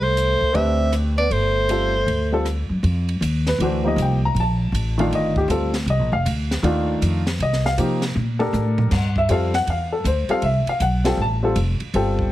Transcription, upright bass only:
0.00 0.37 C2 medium
0.40 muted upright bass stroke soft
0.54 1.27 D2 medium
1.30 2.03 G1 medium
2.06 2.65 D2 medium
2.69 2.82 F#2 medium
2.83 3.20 F2 medium
3.21 3.58 D#2 medium
3.58 3.96 D2 medium
3.96 4.34 C2 medium
4.35 4.72 A#1 medium
4.72 5.10 A1 medium
5.11 5.47 G1 medium
5.48 5.85 D2 medium
5.86 5.99 C2 medium
5.99 6.11 A#1 medium
6.12 6.24 F1 medium
6.25 6.62 D2 medium
6.62 7.00 D#2 medium
7.01 7.38 F2 medium
7.39 7.76 C2 medium
7.78 8.14 C3 medium
8.16 8.52 A#2 medium
8.53 8.90 A2 medium
8.91 9.28 G2 medium
9.29 9.66 F2 medium
9.66 10.03 E2 medium
10.04 10.27 D2 medium
10.29 muted upright bass stroke soft
10.42 10.65 C2 medium
10.66 muted upright bass stroke soft
10.80 11.17 B1 medium
11.17 11.55 A1 medium
11.55 11.79 F1 medium
11.80 muted upright bass stroke soft
11.93 12.31 G1 medium

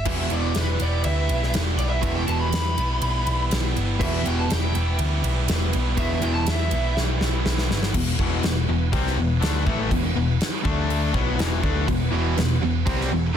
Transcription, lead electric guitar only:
0.00 0.30 E5 medium
0.32 0.56 D5 loud
0.56 0.80 B4 medium
0.82 1.04 D5 medium
1.04 1.53 E5 loud
1.79 1.89 D5 loud
1.89 2.14 E5 medium
2.14 2.27 G5 loud
2.27 2.40 A5 loud
2.39 2.49 B5 medium
2.50 3.47 B5 loud
4.01 4.25 E5 loud
4.26 4.39 G5 medium
4.39 4.50 A5 loud
4.51 4.98 G5 loud
5.99 6.22 E5 loud
6.22 6.33 G5 loud
6.34 6.46 A5 medium
6.47 6.95 E5 loud

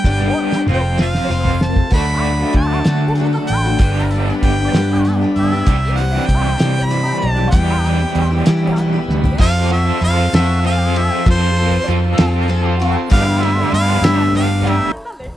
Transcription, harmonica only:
0.00 0.65 G5 medium
0.72 0.99 G5 medium
1.02 1.64 F5 medium
1.62 1.93 A5 medium
1.94 2.52 B5 loud
2.56 3.14 A5 medium
3.48 4.07 G5 loud
4.44 5.01 G5 medium
5.36 5.98 E5 medium
5.96 6.28 F#5 medium
6.26 6.87 G5 medium
6.85 7.20 B5 loud
7.19 7.51 A5 loud
7.51 8.41 G5 medium
9.41 9.70 F5 loud
9.72 10.02 E5 medium
10.04 10.33 F5 loud
10.35 10.64 E5 loud
10.66 11.00 F5 loud
10.99 11.27 E5 loud
11.31 11.89 C5 loud
13.12 13.45 F5 loud
13.43 13.73 E5 medium
13.74 14.07 F5 loud
14.05 14.35 E5 loud
14.36 14.71 F5 loud
14.69 14.92 E5 loud

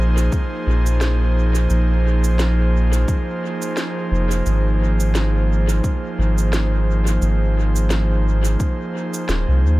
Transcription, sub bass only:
0.00 0.30 A#1 loud
0.67 1.68 A#1 medium
1.70 3.05 A#1 loud
4.12 4.43 F1 loud
4.46 5.81 G#1 loud
6.19 7.19 G#1 medium
7.22 8.57 G#1 loud
9.29 9.46 D#1 loud
9.48 9.65 C2 medium
9.64 9.79 D#2 medium

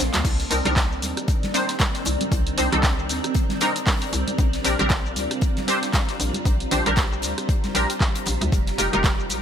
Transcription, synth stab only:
0.50 0.63 C4 medium
0.50 0.63 D4 medium
0.50 0.63 D#4 medium
0.50 0.63 A#4 medium
0.65 0.81 C4 medium
0.65 0.82 D4 medium
0.65 0.82 D#4 medium
0.65 0.82 A#4 loud
1.54 1.73 C4 loud
1.54 1.73 D4 medium
1.54 1.73 D#4 medium
1.54 1.73 C5 loud
2.57 2.69 C4 medium
2.57 2.69 D4 medium
2.57 2.69 D#4 medium
2.57 2.69 C5 loud
2.72 2.88 C4 loud
2.72 2.88 D4 medium
2.72 2.89 D#4 medium
2.72 2.89 A4 loud
3.61 3.73 C4 loud
3.61 3.73 D4 medium
3.61 3.74 D#4 medium
3.61 3.74 A#4 loud
4.64 4.77 C4 medium
4.64 4.77 D4 medium
4.64 4.77 G4 medium
4.64 4.77 A#4 medium
4.79 4.95 C4 medium
4.79 4.95 D4 medium
4.79 4.95 G4 medium
4.79 4.95 A#4 loud
5.68 5.86 C4 medium
5.68 5.86 D4 medium
5.68 5.87 G4 medium
5.68 5.87 C5 loud
6.71 6.82 C4 medium
6.71 6.83 D4 medium
6.71 6.83 G4 medium
6.71 6.83 C5 medium
6.86 7.02 C4 loud
6.86 7.02 D4 medium
6.86 7.02 G4 medium
6.86 7.02 A#4 loud
7.75 7.87 C4 medium
7.75 7.87 D4 medium
7.75 7.87 G4 medium
7.75 7.87 A#4 loud
8.78 8.91 D#4 medium
8.78 8.91 F4 medium
8.78 8.91 G4 medium
8.78 8.91 A#4 medium
8.93 9.09 D#4 medium
8.93 9.09 F4 medium
8.93 9.09 G4 medium
8.93 9.09 A#4 loud

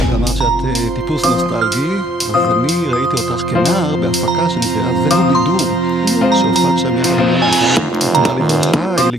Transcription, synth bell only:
0.40 0.53 A#5 medium
1.23 1.59 D#6 medium
1.61 1.74 F6 medium
2.34 2.41 D#6 medium
2.45 2.53 D#6 medium
2.93 3.31 D#6 medium
4.28 4.41 A#5 medium
5.11 5.46 D#6 medium
5.35 6.03 C6 medium
6.32 6.47 A#5 medium
6.56 6.71 A#5 medium
7.42 7.49 G#5 medium
7.52 7.61 G#5 medium
8.14 8.28 A#5 medium
8.97 9.10 D#6 medium

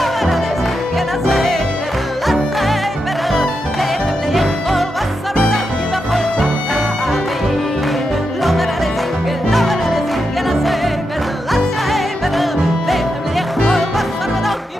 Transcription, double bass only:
0.23 0.37 E2 medium
0.57 0.71 B1 medium
0.91 1.05 E2 medium
1.08 1.24 A#1 medium
1.24 1.39 C2 medium
1.60 1.74 G1 medium
1.92 2.07 C2 medium
2.26 2.41 D2 medium
2.61 2.75 A1 medium
2.96 3.10 D2 soft
3.30 3.45 G1 medium
3.65 3.79 D2 medium
3.99 4.14 G1 medium
4.16 4.33 F1 medium
4.34 4.48 G1 medium
4.67 4.82 G1 medium
5.01 5.16 G1 medium
5.35 5.50 A1 medium
5.70 5.84 E1 medium
6.04 6.18 A1 medium
6.37 6.52 D2 medium
6.73 6.87 A1 medium
7.07 7.22 D2 medium
7.42 7.56 G1 medium
7.76 7.91 D2 soft
8.10 8.25 G1 medium
8.45 8.59 E2 medium
8.78 8.93 B1 medium
9.13 9.27 E2 medium
9.47 9.61 A1 medium
9.80 9.94 E1 medium
10.14 10.29 A1 medium
10.30 10.47 C2 medium
10.48 10.63 D2 medium
10.82 10.97 A1 medium
11.16 11.32 D2 medium
11.53 11.67 G1 medium
11.86 12.01 D2 medium
12.21 12.36 G1 medium
12.56 12.71 E2 medium
12.91 13.05 B1 medium
13.26 13.39 E2 medium
13.59 13.73 A1 medium
13.93 14.07 E1 medium
14.28 14.41 A1 medium

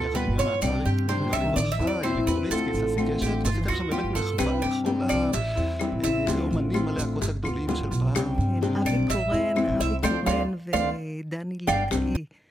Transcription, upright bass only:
0.00 0.25 D2 medium
0.27 0.38 G1 medium
0.38 0.61 G2 loud
0.61 0.84 C2 medium
0.85 1.30 G2 medium
1.32 1.55 C2 medium
1.56 1.78 A1 loud
1.79 2.13 E2 medium
2.14 2.26 A1 medium
2.27 2.49 E2 medium
2.50 2.73 D2 medium
2.74 3.19 A1 medium
3.21 3.43 A1 medium
3.44 3.67 G1 loud
3.69 4.02 D2 medium
4.03 4.15 G1 medium
4.15 4.38 G2 medium
4.39 4.61 C2 medium
4.63 5.07 G2 medium
5.10 5.32 C2 medium
5.33 5.56 A1 loud
5.57 5.90 E2 medium
5.92 6.03 A1 medium
6.03 6.26 A1 medium
6.27 6.50 D2 medium
6.51 6.95 A1 loud
6.97 7.20 A1 medium
7.21 7.43 G1 loud
7.44 7.78 D2 loud
7.79 7.90 G1 medium
7.91 8.14 B1 loud
8.15 8.37 C2 medium
8.38 8.83 G2 loud
8.85 9.08 B1 loud
9.09 9.31 A1 loud
9.32 9.66 E2 medium
9.67 9.79 A1 medium
9.80 10.02 C2 medium
10.03 10.20 D2 loud
10.26 10.44 D2 loud
10.73 10.91 D2 medium
11.68 11.85 G1 loud
11.91 12.13 C2 medium

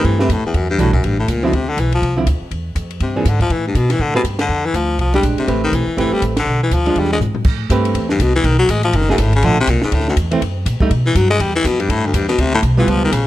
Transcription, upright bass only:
0.04 0.28 G2 medium
0.29 0.43 F2 medium
0.44 muted upright bass stroke soft
0.54 0.78 E2 medium
0.79 1.03 B1 medium
1.03 1.27 A1 medium
1.28 1.52 C#2 medium
1.52 1.77 D2 medium
1.77 2.01 B1 medium
2.02 2.26 C2 medium
2.26 2.40 D2 medium
2.41 muted upright bass stroke soft
2.51 2.75 E2 medium
2.75 3.00 F2 medium
3.00 3.24 G2 medium
3.25 3.49 G#2 medium
3.50 3.74 A2 medium
3.74 3.98 B2 medium
3.99 4.23 A2 medium
4.24 4.48 G2 medium
4.48 4.73 F2 medium
4.74 4.98 D2 medium
4.98 5.23 C2 medium
5.23 5.37 A#1 medium
5.38 muted upright bass stroke soft
5.48 5.72 A1 medium
5.72 5.86 B1 medium
5.87 muted upright bass stroke soft
5.97 6.11 G1 medium
6.11 muted upright bass stroke soft
6.22 6.46 A1 medium
6.46 6.70 B1 medium
6.71 6.95 D2 medium
6.96 7.19 E2 medium
7.20 7.44 G#2 medium
7.45 7.69 A2 medium
7.70 7.93 G2 medium
7.94 8.18 E2 medium
8.19 8.43 C2 medium
8.44 8.68 B1 medium
8.68 8.93 A1 medium
8.93 9.17 F#1 medium
9.18 9.42 G#1 medium
9.42 9.67 A#1 medium
9.67 9.81 C2 medium
9.83 muted upright bass stroke soft
9.92 10.16 D2 medium
10.16 10.40 E2 medium
10.41 10.65 F#2 medium
10.66 10.79 A#2 medium
10.80 muted upright bass stroke soft
10.90 11.14 B2 medium
11.15 11.39 G2 medium
11.39 11.64 E2 medium
11.64 11.88 F2 medium
11.89 12.13 G2 medium
12.13 12.37 E2 medium
12.38 12.62 D2 medium
12.62 12.87 B1 medium
12.87 13.11 C#2 medium
13.12 13.27 A#1 medium

